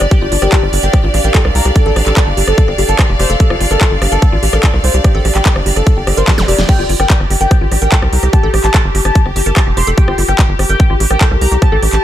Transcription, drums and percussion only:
0.01 cross-stick, closed hi-hat
0.11 kick, cross-stick, closed hi-hat
0.32 open hi-hat
0.42 cross-stick, closed hi-hat
0.52 kick, clap, closed hi-hat
0.63 cross-stick
0.73 open hi-hat
0.83 closed hi-hat
0.93 kick, cross-stick, closed hi-hat
1.14 cross-stick, open hi-hat
1.24 closed hi-hat
1.35 kick, clap, closed hi-hat
1.45 cross-stick
1.55 open hi-hat
1.65 cross-stick, closed hi-hat
1.76 kick, closed hi-hat
1.96 cross-stick, open hi-hat
2.07 clap, closed hi-hat
2.17 kick, cross-stick, clap, closed hi-hat
2.37 open hi-hat
2.48 cross-stick, closed hi-hat
2.58 kick, closed hi-hat
2.68 cross-stick
2.78 open hi-hat
2.89 closed hi-hat
2.99 kick, cross-stick, clap, closed hi-hat
3.19 cross-stick, open hi-hat
3.30 closed hi-hat
3.40 kick, closed hi-hat
3.50 cross-stick
3.61 open hi-hat
3.71 cross-stick, closed hi-hat
3.81 kick, clap, closed hi-hat
4.02 cross-stick, open hi-hat
4.12 closed hi-hat
4.22 kick, cross-stick, closed hi-hat
4.43 open hi-hat
4.53 cross-stick, closed hi-hat
4.63 kick, clap, closed hi-hat
4.74 cross-stick
4.84 open hi-hat
4.94 closed hi-hat
5.04 kick, cross-stick, closed hi-hat
5.25 cross-stick, open hi-hat
5.35 clap, closed hi-hat
5.46 kick, clap, closed hi-hat
5.56 cross-stick
5.66 open hi-hat
5.76 cross-stick, closed hi-hat
5.87 kick, closed hi-hat
6.07 cross-stick, open hi-hat
6.17 closed hi-hat
6.28 kick, snare, clap, closed hi-hat
6.38 snare
6.48 open hi-hat
6.59 snare, closed hi-hat
6.69 kick, cross-stick, closed hi-hat, crash
6.89 open hi-hat
7.00 cross-stick, closed hi-hat
7.10 kick, clap, closed hi-hat
7.20 cross-stick
7.30 open hi-hat
7.41 closed hi-hat
7.51 kick, cross-stick, closed hi-hat
7.72 cross-stick, open hi-hat
7.82 closed hi-hat
7.92 kick, clap, closed hi-hat
8.02 cross-stick
8.13 open hi-hat
8.23 cross-stick, closed hi-hat
8.33 kick, closed hi-hat
8.54 cross-stick, open hi-hat
8.64 clap, closed hi-hat
8.74 kick, cross-stick, clap, closed hi-hat
8.95 open hi-hat
9.05 cross-stick, closed hi-hat
9.15 kick, closed hi-hat
9.26 cross-stick
9.36 open hi-hat
9.46 closed hi-hat
9.56 kick, cross-stick, clap, closed hi-hat
9.77 cross-stick, open hi-hat
9.87 closed hi-hat
9.98 kick, closed hi-hat
10.08 cross-stick
10.18 open hi-hat
10.28 cross-stick, closed hi-hat
10.39 kick, clap, closed hi-hat
10.59 cross-stick, open hi-hat
10.70 closed hi-hat
10.80 kick, cross-stick, closed hi-hat
11.00 open hi-hat
11.11 cross-stick, closed hi-hat
11.21 kick, clap, closed hi-hat
11.31 cross-stick
11.41 open hi-hat
11.52 closed hi-hat
11.62 kick, cross-stick, closed hi-hat
11.83 cross-stick, open hi-hat
11.93 clap, closed hi-hat

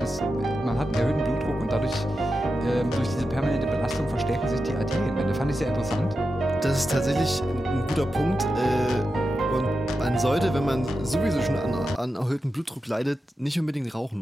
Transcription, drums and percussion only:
0.95 clap
1.93 clap
2.93 clap
3.92 clap
4.92 clap
5.92 clap
6.91 clap
7.90 clap
8.90 clap
9.89 clap
10.89 clap
11.88 clap

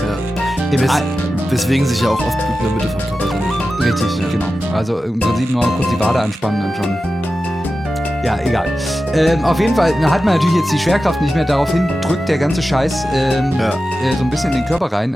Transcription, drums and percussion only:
0.16 high conga, maracas
0.36 cowbell, high conga, short guiro, claves, maracas
0.57 high conga, short guiro, maracas
0.77 cowbell, high conga, long guiro, maracas
0.97 high conga, claves, maracas
1.17 cowbell, high conga, short guiro, maracas
1.37 high conga, short guiro, maracas
1.58 cowbell, high conga, long guiro, claves, maracas
1.78 high conga, maracas
1.98 cowbell, high conga, short guiro, maracas
2.19 high conga, low conga, short guiro, claves, maracas
2.39 cowbell, high conga, long guiro, maracas
2.59 high conga, maracas
2.79 cowbell, high conga, short guiro, claves, maracas
2.99 cowbell, high conga, short guiro, maracas
3.19 cowbell, high conga, long guiro, maracas
3.40 high conga, maracas
3.60 cowbell, high conga, short guiro, claves, maracas
3.81 short guiro, maracas
4.00 cowbell, long guiro, maracas
4.21 high conga, claves, maracas
4.40 cowbell, high conga, short guiro, maracas
4.60 high conga, short guiro, maracas
5.21 cowbell, high conga, long guiro, claves, maracas
5.61 cowbell, high conga, long guiro, claves, maracas
5.82 cowbell, high conga, long guiro, claves, maracas
6.02 cowbell, high conga, long guiro, claves, maracas
6.43 high bongo, high conga, maracas
6.63 high conga
6.83 high bongo, high conga, claves, maracas
7.04 high bongo, maracas
7.24 high bongo, maracas
7.44 high bongo, high conga, claves, maracas
7.64 high bongo, low bongo, high conga, maracas
7.85 high bongo, high conga, maracas
8.05 high bongo, high conga, claves, maracas
8.25 high conga, maracas
8.46 high bongo, high conga, maracas
8.66 high bongo, low conga, claves, maracas
8.86 high bongo, high conga, maracas
9.07 high bongo, high conga, maracas
9.27 high bongo, low bongo, high conga, claves, maracas
9.47 high bongo, high conga, maracas
9.67 high bongo, high conga, maracas
9.87 high conga, maracas
10.07 high bongo, high conga, claves, maracas
10.27 high bongo, high conga, maracas
10.47 high bongo, high conga, maracas
10.67 high bongo, high conga, claves
10.87 high bongo, low bongo, high conga, maracas
11.07 high bongo, high conga, maracas
11.28 high bongo, high conga, claves, maracas
11.48 high conga, maracas
11.68 high bongo, high conga, maracas
11.88 high bongo, low conga, claves, maracas
12.09 high bongo, high conga, low conga, maracas
12.30 high bongo, high conga
12.50 high bongo, low bongo, high conga, claves, maracas
12.70 high bongo, high conga, maracas
12.90 high bongo, high conga, long guiro, maracas
13.10 high conga
13.30 high bongo, high conga, short guiro, claves, maracas
13.50 high bongo, high conga, short guiro, maracas
13.71 high bongo, high conga, long guiro, maracas
13.91 high bongo, high conga, claves, maracas
14.11 high bongo, low bongo, high conga, short guiro, maracas
14.32 high bongo, high conga, short guiro, maracas
14.52 high bongo, high conga, long guiro, claves, maracas
14.72 high conga, maracas

